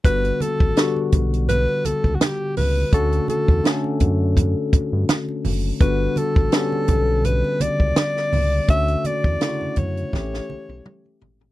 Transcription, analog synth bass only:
X:1
M:4/4
L:1/16
Q:"Swing 16ths" 1/4=83
K:Glyd
V:1 name="Analog synth bass" clef=bass
G,,,2 z A,,, z2 B,,,4 C,, C,, z2 C,,2 | D,,2 z E,, z2 F,,4 G,, G,, z2 F,,,2 | G,,,2 z A,,, z2 B,,,4 C,, C,, z2 C,,2 | D,,2 z E,, z F,, F,,2 A,,,2 B,,, B,,, z2 ^G,,,2 |]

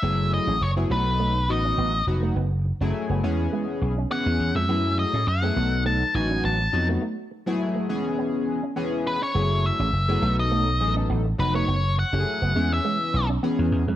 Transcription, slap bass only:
X:1
M:4/4
L:1/16
Q:1/4=103
K:F#dor
V:1 name="Slap bass" clef=bass
F,,,3 A,,, F,,,2 B,,,4 A,,,2 A,,,2 ^E,,,2 | F,,,3 F,,, z F,,, E,,2 z2 B,,,2 z E,, E,, ^E,, | F,,3 A,, F,,2 B,,,4 A,,,2 A,,,2 ^E,,2 | z16 |
F,,,3 A,,, F,,,2 B,,,4 A,,,2 A,,,2 ^E,,,2 | F,,,3 F,,, z F,,, E,,2 z2 B,,,2 z E,, E,, ^E,, |]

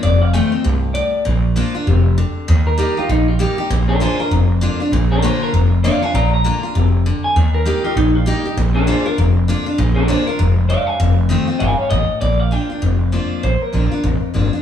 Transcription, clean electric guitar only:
X:1
M:4/4
L:1/8
Q:"Swing" 1/4=197
K:Bb
V:1 name="Clean electric guitar"
d f g3 f d2 | z8 | [K:Bbmix] z B2 F E F E2 | z [DB] [Ac] B z4 |
z [DB] [Ac] B z2 [df] [fa] | [db] b4 z2 a | z B2 F E F E2 | z [DB] [Ac] B z4 |
z [DB] [Ac] B z2 [df] [fa] | z4 [fa] [_df] e2 | [K:Bb] d f g3 f d2 | c B4 z3 |]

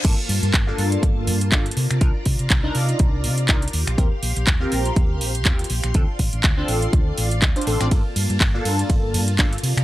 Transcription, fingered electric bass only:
X:1
M:4/4
L:1/16
Q:"Swing 16ths" 1/4=122
K:Gm
V:1 name="Fingered electric bass" clef=bass
G,,, z G,, G,, G,,, z G,, z G,,,2 G,,2 G,,, z C, C, | C,, z C, C, C,, z C, z C,,2 C,2 C,, z E,, B,,, | E,, z B,,, B,,, z2 B,,, z E,,2 B,,,2 E,, z B,,, B,,, | z2 A,,, A,,, D,, z A,,, z D,, z A,,,2 D,, z A,,, A,,, |
z2 G,, G,, G,,, z G,, z G,,,2 G,,2 G,,, z C, C, |]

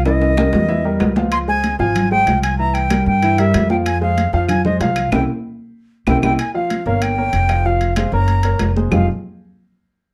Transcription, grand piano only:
X:1
M:4/4
L:1/8
Q:1/4=190
K:Fm
V:1 name="Grand piano"
[=E,=E^d]2 [G,GB]2 [E,E=e] [G,GB]2 [F,Ff]- | [F,Ff] [A,Ac]2 [F,Ff]2 [A,Ac] [F,Ff]2 | [=E,=E=e]2 [G,GB]2 [E,Ee] [G,GB]2 [F,Ff]- | [F,Ff] [A,Ac]2 [F,Ff]2 [A,Ac] [F,Ff]2 |
[C=EG] z4 z [CEG] [CEG] | z [F,Ff]2 [B,Bd]2 [B,Bd]2 [F,Ff] | [F,Ff]2 [A,Ac] [B,Bd]2 [B,Bd]2 [A,Ac] | [F,CEFGA] z6 z |]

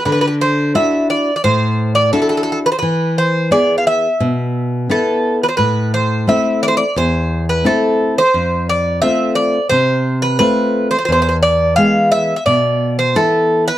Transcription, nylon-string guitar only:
X:1
M:4/4
L:1/8
Q:1/4=87
K:Ephr
V:1 name="Nylon-string guitar"
D,2 [DE^F]2 A,,2 [DEF]2 | E,2 [B,E^G]2 B,,2 [B,EB]2 | A,,2 [A,CE]2 E,,2 [A,CE]2 | F,,2 [A,CF]2 C,2 [A,CF]2 |
E,,2 [E,^G,B,]2 B,,2 [E,B,E]2 |]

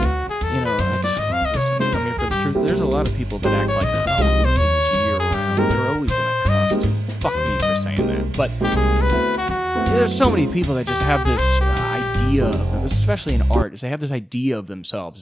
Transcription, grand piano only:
X:1
M:3/4
L:1/8
Q:"Swing" 1/4=158
K:Ab
V:1 name="Grand piano"
z6 | z3 [A,DEFc] z2 | z [G,B,C=EG]3 z2 | [F,A,CEG] z3 [F,A,CEG] z |
z4 z [A,B,CEG] | z4 z [A,B,CEG] | z6 | [A,B,CEG] z2 [A,B,CEG]3 |
[=A,=B,C=E^F] z2 [A,B,CEF]3 | [A,CDEF] z4 z | z4 z [F,A,CEG] | z4 z [F,B,DEG] |]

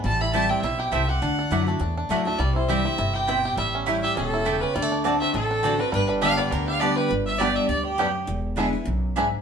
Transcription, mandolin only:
X:1
M:4/4
L:1/8
Q:"Swing" 1/4=204
K:G
V:1 name="Mandolin"
z2 [A,Ecg] z3 [A,Ecg] z | z2 [A,Edf] z3 [A,Edf] z | z2 [CEcg] z3 [CEcg] z | z2 [A,E^cg] z3 [A,Ecg] z |
z2 [CFda] z3 [CFda] z | z2 [B,Gda] z3 [B,Gda] z | z2 [B,Gdg] z3 [B,Gdg] z | z2 [D^Geb] z3 [DGeb] z |]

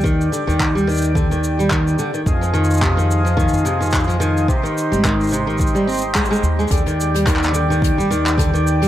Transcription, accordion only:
X:1
M:4/4
L:1/8
Q:"Swing 16ths" 1/4=108
K:Eb
V:1 name="Accordion"
[Gd]8 | [F,FAe]8 | [EGc]8 | [Gd]8 |]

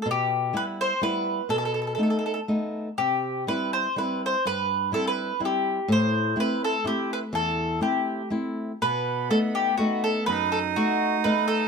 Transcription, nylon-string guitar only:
X:1
M:3/4
L:1/8
Q:"Swing" 1/4=124
K:Bphr
V:1 name="Nylon-string guitar"
B,,2 [G,B,E]2 [G,B,E]2 | B,,2 [A,B,^D]2 [A,B,D]2 | C,2 [G,CE]2 [G,CE]2 | G,,2 [G,CE]2 [G,CE]2 |
A,,2 [A,CE]2 [A,CE]2 | E,,2 [A,CE]2 [A,CE]2 | B,,2 [A,B,^D]2 [A,B,D]2 | F,,2 [A,B,^D]2 [A,B,D]2 |]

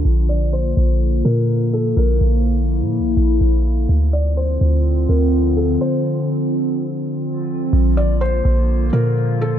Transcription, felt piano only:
X:1
M:4/4
L:1/8
Q:1/4=125
K:Bblyd
V:1 name="Felt piano"
z d c3 B2 A | B2 z6 | z d c3 B2 A | c2 z6 |
z d c3 B2 A |]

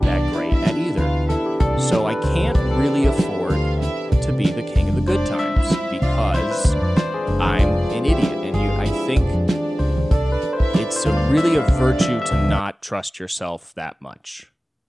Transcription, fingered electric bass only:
X:1
M:4/4
L:1/16
Q:"Swing 16ths" 1/4=95
K:C
V:1 name="Fingered electric bass" clef=bass
C,,2 z4 D,,3 z C,, C, z2 _D,,2 | C,,2 z4 D,,3 z C,, C, z2 F,,,2- | F,,,2 z4 C,,3 z D,, F,, z2 ^F,,,2 | F,,,2 z4 G,,,3 z F,,, F,, z2 _D,,2 |
C,,2 z4 D,,2 z2 C,,2 z2 _D,,2 |]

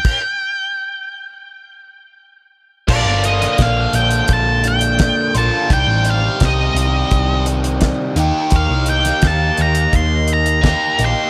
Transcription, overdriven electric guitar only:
X:1
M:4/4
L:1/8
Q:1/4=85
K:Bb
V:1 name="Overdriven electric guitar"
z8 | [B,,D,B,DF]6- [B,,D,B,DF] [B,,D,B,DF] | [C,E,G,CG]6- [C,E,G,CG] [E,B,EG]- | [E,B,EG]6 [E,B,EG] [E,B,EG] |]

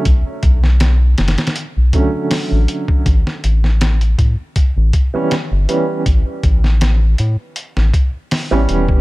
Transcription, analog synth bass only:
X:1
M:4/4
L:1/16
Q:"Swing 16ths" 1/4=80
K:Amix
V:1 name="Analog synth bass" clef=bass
B,,, z B,,,4 F,,, z2 B,,, z3 A,,, z2 | A,,, z A,,,4 A,, z2 A,,, z3 G,,, z2 | A,,, z A,,,4 A,, z2 A,,, z3 A,,, E,,,2 |]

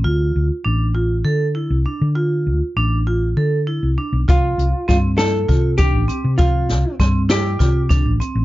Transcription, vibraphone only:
X:1
M:7/8
L:1/8
Q:1/4=99
K:Dm
V:1 name="Vibraphone"
F2 D F A E D | F2 D F A E D | F2 C E F D C | F2 C E F D C |]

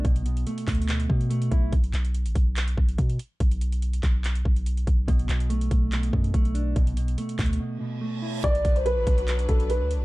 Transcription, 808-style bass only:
X:1
M:4/4
L:1/16
Q:1/4=143
K:Bm
V:1 name="808-style bass" clef=bass
B,,,4 z2 D,,4 B,,4 B,,,2 | B,,,2 B,,,3 A,,, B,,,4 B,,,2 B,,2 z2 | B,,,6 B,,,4 B,,,4 B,,,2 | B,,,2 B,,,4 B,,,4 F,,2 B,,,4 |
B,,,4 z2 D,,2 z8 | B,,,2 B,,,3 A,,, B,,,4 B,,,3 D,,3/2 B,,,3/2 |]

